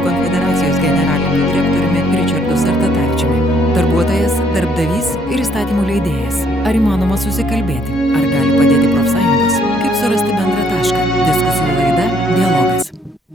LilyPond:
<<
  \new Staff \with { instrumentName = "Violin section" } { \time 3/4 \key fis \major \tempo 4 = 71 ais'2. | b'2.~ | b'4 ais'4 gis'8. r16 | cis''4. ais''8 gis''4 |
fis''4. eis''8 fis''4 | }
  \new Staff \with { instrumentName = "Cello section" } { \time 3/4 \key fis \major fis,2. | dis,2. | cis,2~ cis,8. r16 | cis'4. ais'8 gis'4 |
fis'4. eis'8 fis'4 | }
  \new Staff \with { instrumentName = "Violin section" } { \time 3/4 \key fis \major ais16 cis'16 fis'16 cis'16 ais16 cis'16 fis'16 cis'16 ais16 cis'16 fis'16 cis'16 | b16 dis'16 fis'16 dis'16 b16 dis'16 fis'16 dis'16 b16 dis'16 fis'16 dis'16 | ais16 cis'16 fis'16 cis'16 ais16 cis'16 fis'16 cis'16 gis16 cis'16 eis'16 cis'16 | cis''4. ais''8 gis''4 |
fis''4. eis''8 fis''4 | }
  \new Staff \with { instrumentName = "Viola section" } { \time 3/4 \key fis \major << { r2. | r2. | r2. | cis'2. |
cis'2 cis'4 | } \\ { cis'2.~ | cis'4 b2 | cis'2~ cis'8. r16 | ais2 gis4 |
fis2 fis4 | } >> }
  \new Staff \with { instrumentName = "Double bass section" } { \clef bass \time 3/4 \key fis \major fis,,2. | dis,2. | cis,2~ cis,8. r16 | fis,,2 gis,,4 |
ais,,2. | }
>>